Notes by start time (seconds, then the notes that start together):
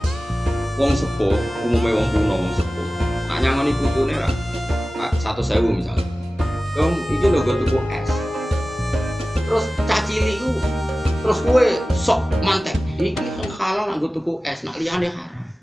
0.03 D3 A#3 F4 D5, kick, crash
0.30 A#1
0.46 G#1 A#3 D4 F4 A#4 D5 F5, kick, closed hi-hat
0.88 A#1, kick, cross-stick, closed hi-hat
1.14 closed hi-hat
1.30 A#3 D4 F4 A#4 C5 D5 F5, kick, closed hi-hat
1.55 A#3 D4 F4 A#4, closed hi-hat
1.74 A#4, kick, closed hi-hat
1.99 C2
2.15 A#1 A#3 D4 F4 A#4 D5 F5, kick, closed hi-hat
2.42 closed hi-hat
2.58 F2 C5, kick, cross-stick, closed hi-hat
2.85 closed hi-hat
3.00 A1 A#3 D4 F4 A#4 D5 F5, kick, closed hi-hat
3.25 muted clean electric guitar stroke, closed hi-hat
3.42 D5, kick, closed hi-hat
3.70 A#1
3.83 G#1 A#3 D4 F4 A#4 D5 F5, kick, closed hi-hat
4.13 F5
4.27 A#1, kick, cross-stick, closed hi-hat
4.52 cross-stick, closed hi-hat
4.69 A#3 D4 F4 A#4 D5 F5, kick, closed hi-hat
4.95 A#3 D4 F4 A#4, closed hi-hat
5.12 kick, closed hi-hat
5.40 C2
5.54 A#1 A#3 D4 F4 A#4 D5 F5, kick, closed hi-hat
5.80 closed hi-hat
5.97 F2, kick, cross-stick, closed hi-hat
6.23 closed hi-hat
6.38 G1 A#3 D4 F4 A#4 D5 D#5 F5, kick, closed hi-hat
6.65 closed hi-hat
6.81 D#3 C4 G#4, kick, closed hi-hat, cowbell
7.09 G#1
7.23 G1 C4 D#4 G#4 C5 D#5, kick, closed hi-hat
7.50 cowbell
7.66 G#1, kick, cross-stick, closed hi-hat
7.91 closed hi-hat
8.07 C4 D#4 G#4 C5 D#5, kick, closed hi-hat
8.11 D5
8.34 C4 D#4 G#4 C5, closed hi-hat
8.51 kick, closed hi-hat, cowbell
8.79 A#1
8.92 G#1 C4 D#4 G#4 C5 D#5, kick, closed hi-hat, cowbell
9.18 cross-stick, closed hi-hat
9.35 D#2 C5, kick, cross-stick, closed hi-hat
9.61 closed hi-hat, cowbell
9.77 D2 C4 D#4 G#4 A#4 C5 D#5, kick, closed hi-hat
10.04 muted clean electric guitar stroke, closed hi-hat
10.20 A#3 D#4 G4, kick, closed hi-hat, cowbell
10.48 D#2
10.62 D2 A#3 D#4 G4 A#4 D#5, kick, closed hi-hat
10.89 cowbell
11.05 D#2, kick, cross-stick, closed hi-hat
11.30 closed hi-hat
11.46 A#3 D#4 G4 A#4 D#5, kick, closed hi-hat
11.73 A#3 D#4 G4 A#4, closed hi-hat
11.90 F2, kick, closed hi-hat, cowbell
12.17 D#2
12.31 G2 A#3 D#4 G4 A#4 D#5, kick, closed hi-hat, cowbell
12.58 closed hi-hat
12.74 D#2, kick, high tom
13.00 cowbell
13.16 A#3 D#4 G4 A#4 D#5, mid tom
13.43 floor tom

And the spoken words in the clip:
Wong sepuh, umumnya wong kuno wong sepuh. Nak nyangoni putune ra sa- satu sewu misalnya. Dong, iki lho gue tuku es. Terus cacili ku terus kue sok mantek. Iki kan halal nak tuku es, nak liyane haram.